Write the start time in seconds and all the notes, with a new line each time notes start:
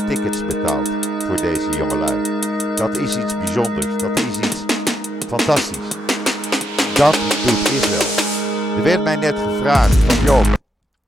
Already playing: G#3 D#4 A#4 D#5
0.16 closed hi-hat
0.33 closed hi-hat
0.51 closed hi-hat
0.68 closed hi-hat
0.86 closed hi-hat
1.03 closed hi-hat
1.20 closed hi-hat
1.38 closed hi-hat
1.55 closed hi-hat
1.73 closed hi-hat
1.90 closed hi-hat
2.08 closed hi-hat
2.25 closed hi-hat
2.43 closed hi-hat
2.60 closed hi-hat
2.77 closed hi-hat
2.95 closed hi-hat
3.12 closed hi-hat
3.30 closed hi-hat
3.47 closed hi-hat
3.65 closed hi-hat
3.82 closed hi-hat
4.00 closed hi-hat
4.17 G#3 D#4 G#4 A#4, kick, snare, closed hi-hat, riser
4.34 closed hi-hat
4.43 snare
4.52 kick, closed hi-hat
4.69 snare, closed hi-hat
4.87 kick, snare, closed hi-hat
5.04 closed hi-hat
5.22 kick, closed hi-hat
5.39 snare, closed hi-hat
5.56 kick, snare, closed hi-hat
5.74 closed hi-hat
5.91 kick, closed hi-hat
6.09 snare, closed hi-hat
6.26 kick, snare, closed hi-hat
6.44 closed hi-hat
6.52 snare
6.61 kick, closed hi-hat
6.79 snare, closed hi-hat
6.96 kick, snare, closed hi-hat
7.13 snare, closed hi-hat
7.31 kick, snare, closed hi-hat
7.48 snare, closed hi-hat
7.66 kick, snare, closed hi-hat
7.83 snare, closed hi-hat
8.01 kick, snare, closed hi-hat
8.18 snare, closed hi-hat
9.75 G#1 G#3 D#4 G#4 A#4, kick, closed hi-hat, crash, impact
9.84 closed hi-hat, cabasa
9.93 kick, closed hi-hat, cabasa
10.01 closed hi-hat
10.10 snare, closed hi-hat
10.27 open hi-hat, cabasa
10.45 closed hi-hat